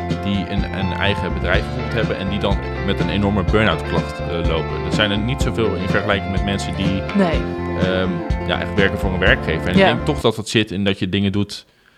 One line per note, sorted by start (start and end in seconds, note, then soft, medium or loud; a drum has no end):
0.00 0.23 F2 medium
0.00 0.82 F2 medium
0.00 0.58 A3 medium
0.00 0.33 C4 medium
0.00 0.61 F5 medium
0.09 0.34 F2 medium
0.09 0.34 C3 medium
0.09 0.33 F3 medium
0.09 0.33 A3 medium
0.09 0.34 C4 medium
0.09 0.34 F4 medium
0.09 snare loud
0.09 closed hi-hat medium
0.34 0.44 F2 medium
0.34 0.46 F3 medium
0.34 0.46 A3 medium
0.34 0.45 C4 medium
0.34 0.44 F4 medium
0.34 closed hi-hat medium
0.46 0.71 F3 soft
0.46 0.70 A3 soft
0.46 0.69 C4 soft
0.46 0.68 F4 soft
0.57 1.14 F2 medium
0.57 1.55 A3 medium
0.57 0.81 G5 medium
0.57 kick loud
0.57 snare medium
0.69 0.80 F3 soft
0.69 0.82 A3 soft
0.69 0.82 C4 soft
0.69 0.82 F4 soft
0.82 1.06 F3 soft
0.82 1.06 A3 medium
0.82 1.06 C4 medium
0.82 1.07 F4 medium
0.82 1.27 A5 medium
0.82 high tom medium
1.06 1.30 F2 medium
1.06 1.30 C3 medium
1.06 1.28 F3 medium
1.06 1.29 A3 medium
1.06 1.30 C4 medium
1.06 1.30 F4 medium
1.06 mid tom medium
1.18 mid tom medium
1.29 1.49 C2 medium
1.29 1.42 F3 medium
1.29 1.41 A3 medium
1.29 1.41 C4 medium
1.29 1.39 F4 medium
1.29 floor tom medium
1.41 1.53 F3 soft
1.41 1.53 A3 soft
1.41 1.53 C4 soft
1.41 1.54 F4 medium
1.41 floor tom medium
1.53 2.10 D2 loud
1.53 1.90 D3 medium
1.53 1.90 F3 medium
1.53 1.91 A3 medium
1.53 5.35 C4 medium
1.53 1.91 C4 medium
1.53 5.36 D4 medium
1.53 5.36 F4 medium
1.53 1.89 F4 medium
1.53 kick loud
1.53 crash loud
1.79 2.50 A3 medium
1.79 1.90 A4 medium
1.90 2.02 A3 soft
1.90 2.01 C4 soft
1.90 2.02 F4 medium
1.90 2.46 C5 medium
2.01 2.26 D3 medium
2.01 2.25 F3 medium
2.01 2.26 A3 medium
2.01 2.26 C4 medium
2.01 2.27 F4 medium
2.01 snare medium
2.01 closed hi-hat soft
2.26 2.45 D2 medium
2.26 2.39 F3 medium
2.26 2.39 A3 medium
2.26 2.38 C4 medium
2.26 2.37 F4 medium
2.38 2.64 A3 soft
2.38 2.63 C4 medium
2.38 2.63 F4 soft
2.46 2.61 A#4 medium
2.51 3.22 C2 medium
2.51 3.71 A3 medium
2.51 kick loud
2.51 closed hi-hat medium
2.63 2.75 A3 soft
2.63 2.76 C4 soft
2.63 2.76 F4 soft
2.63 2.75 A4 medium
2.75 2.99 F3 medium
2.75 3.00 A3 soft
2.75 3.00 C4 medium
2.75 3.01 F4 medium
2.75 2.99 G4 medium
3.00 3.24 D3 medium
3.00 3.23 F3 medium
3.00 3.24 A3 medium
3.00 3.24 C4 medium
3.00 3.23 D4 medium
3.00 3.25 F4 medium
3.00 snare loud
3.00 closed hi-hat medium
3.22 3.41 D2 loud
3.22 3.36 F3 medium
3.22 3.37 A3 medium
3.22 3.37 C4 medium
3.26 3.36 F4 medium
3.37 3.47 A3 soft
3.37 3.48 C4 soft
3.37 3.48 F4 medium
3.48 3.66 D2 loud
3.48 3.84 D3 medium
3.48 3.84 F3 medium
3.48 3.84 A3 medium
3.48 3.84 C4 medium
3.48 3.83 F4 medium
3.48 kick loud
3.48 closed hi-hat medium
3.71 4.09 D2 medium
3.71 4.44 A3 medium
3.71 3.84 A4 medium
3.84 3.96 A3 soft
3.84 3.96 C4 soft
3.84 3.96 F4 medium
3.84 4.55 C5 loud
3.96 4.20 D3 medium
3.96 4.18 F3 medium
3.96 4.19 A3 medium
3.96 4.20 C4 medium
3.96 4.20 F4 medium
3.96 snare loud
3.96 closed hi-hat medium
4.19 4.29 D2 medium
4.19 4.32 F3 medium
4.19 4.32 A3 medium
4.19 4.33 C4 medium
4.19 4.31 F4 medium
4.32 4.57 A3 soft
4.32 4.56 C4 soft
4.32 4.55 F4 soft
4.45 5.00 D2 medium
4.45 5.64 A3 medium
4.45 kick loud
4.45 closed hi-hat medium
4.56 4.67 A3 soft
4.56 4.68 C4 soft
4.56 4.68 F4 soft
4.56 4.70 A4 medium
4.68 4.91 F3 medium
4.68 4.91 A3 medium
4.68 4.91 C4 medium
4.68 4.92 F4 medium
4.68 4.92 G4 medium
4.92 5.16 D3 medium
4.92 5.14 F3 medium
4.92 5.15 A3 medium
4.92 5.16 C4 medium
4.92 5.16 D4 medium
4.92 5.16 F4 medium
4.92 snare loud
4.92 closed hi-hat medium
5.15 5.35 C2 medium
5.15 5.28 F3 medium
5.15 5.28 A3 medium
5.15 5.27 C4 medium
5.15 5.26 F4 medium
5.28 5.39 A3 soft
5.28 5.39 C4 medium
5.28 5.40 F4 soft
5.39 5.76 F2 medium
5.39 5.97 F2 loud
5.39 5.76 C3 medium
5.39 5.76 F3 medium
5.39 5.76 A3 medium
5.39 9.24 A3 medium
5.39 5.75 C4 medium
5.39 9.24 C4 medium
5.39 5.73 F4 medium
5.39 9.24 F4 medium
5.39 kick loud
5.39 closed hi-hat medium
5.64 6.37 A3 medium
5.64 5.80 A4 medium
5.75 5.87 F3 soft
5.75 5.87 A3 soft
5.75 5.87 C4 soft
5.75 5.88 F4 soft
5.80 5.90 C5 medium
5.87 6.12 F2 medium
5.87 6.12 C3 medium
5.87 6.10 F3 medium
5.87 6.11 A3 medium
5.87 6.12 C4 medium
5.87 6.12 F4 medium
5.87 6.01 D5 medium
5.87 snare loud
5.87 closed hi-hat medium
6.02 6.71 F5 loud
6.11 6.31 F2 medium
6.11 6.24 F3 medium
6.11 6.24 A3 medium
6.11 6.23 C4 medium
6.11 6.22 F4 medium
6.23 6.49 F3 soft
6.23 6.48 A3 soft
6.23 6.47 C4 soft
6.23 6.46 F4 medium
6.37 7.09 D2 medium
6.37 7.58 A3 medium
6.37 kick loud
6.37 closed hi-hat medium
6.47 6.57 F3 soft
6.47 6.58 A3 soft
6.47 6.59 C4 soft
6.47 6.60 F4 medium
6.59 6.83 F3 medium
6.59 6.83 A3 medium
6.59 6.84 C4 medium
6.59 6.83 F4 medium
6.75 6.83 D5 medium
6.84 7.09 F2 medium
6.84 7.09 C3 medium
6.84 7.05 F3 medium
6.84 7.07 A3 medium
6.84 7.07 C4 medium
6.84 7.07 F4 medium
6.84 7.08 C5 medium
6.84 snare loud
6.84 closed hi-hat medium
7.06 7.28 F2 medium
7.06 7.20 F3 medium
7.06 7.20 A3 medium
7.06 7.20 C4 medium
7.06 7.18 F4 medium
7.06 7.32 A4 medium
7.19 7.32 F3 soft
7.19 7.31 A3 soft
7.19 7.32 C4 soft
7.19 7.32 F4 soft
7.31 7.69 F2 medium
7.31 7.52 F2 loud
7.31 7.69 C3 medium
7.31 7.68 F3 medium
7.31 7.67 A3 medium
7.31 7.67 C4 medium
7.31 8.26 F4 loud
7.31 7.66 F4 medium
7.31 kick loud
7.31 closed hi-hat medium
7.58 7.95 F2 medium
7.58 8.29 A3 medium
7.67 7.79 F3 soft
7.67 7.80 A3 soft
7.67 7.80 C4 soft
7.67 7.80 F4 medium
7.79 8.05 F2 medium
7.79 8.05 C3 medium
7.79 8.01 F3 medium
7.79 8.02 A3 medium
7.79 8.03 C4 medium
7.79 8.04 F4 medium
7.79 snare loud
7.79 closed hi-hat medium
8.03 8.15 F2 loud
8.03 8.16 F3 medium
8.03 8.17 A3 medium
8.03 8.17 C4 medium
8.03 8.15 F4 medium
8.16 8.41 F3 soft
8.16 8.41 A3 soft
8.16 8.40 C4 soft
8.16 8.39 F4 medium
8.30 8.49 F2 medium
8.30 9.51 A3 medium
8.30 kick loud
8.30 closed hi-hat medium
8.40 8.51 F3 soft
8.40 8.52 A3 soft
8.40 8.53 C4 medium
8.40 8.53 F4 medium
8.53 8.76 F2 medium
8.53 8.76 F3 medium
8.53 8.76 A3 medium
8.53 8.76 C4 medium
8.53 8.76 F4 medium
8.76 9.00 E2 medium
8.76 9.02 F2 medium
8.76 9.02 C3 medium
8.76 9.00 F3 medium
8.76 9.01 A3 medium
8.76 9.02 C4 medium
8.76 9.02 F4 medium
8.76 snare medium
8.76 closed hi-hat medium
9.01 9.24 D2 medium
9.01 9.14 F3 medium
9.01 9.14 A3 medium
9.01 9.13 C4 medium
9.01 9.12 F4 medium
9.01 kick medium
9.13 9.25 F3 soft
9.13 9.25 A3 soft
9.13 9.26 C4 soft
9.13 9.26 F4 medium
9.26 9.83 D2 loud
9.26 9.63 D3 medium
9.26 9.63 F3 medium
9.26 9.63 A3 medium
9.26 9.62 C4 medium
9.26 10.21 C4 medium
9.26 10.21 D4 medium
9.26 9.61 F4 medium
9.26 10.21 F4 medium
9.26 kick loud
9.26 closed hi-hat medium
9.51 10.21 A3 medium
9.63 9.75 A3 soft
9.63 9.75 C4 soft
9.63 9.75 F4 medium
9.75 10.00 D3 medium
9.75 9.98 F3 medium
9.75 9.98 A3 loud
9.75 9.99 C4 medium
9.75 10.00 F4 loud
9.75 snare medium
9.75 closed hi-hat medium
9.99 10.18 D2 medium
9.99 10.11 F3 medium
9.99 10.11 A3 medium
9.99 10.10 C4 medium
9.99 10.09 F4 medium
10.10 10.21 A3 soft
10.10 10.21 C4 medium
10.10 10.21 F4 medium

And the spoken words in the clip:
die een, een eigen bedrijf bijvoorbeeld hebben en die dan met een enorme burn-out klacht eh, lopen. Er zijn er niet zoveel in vergelijking met mensen die Nee. ehm, ja, echt werken voor een werkgever. En Ja. ik denk toch dat het zit in dat je dingen doet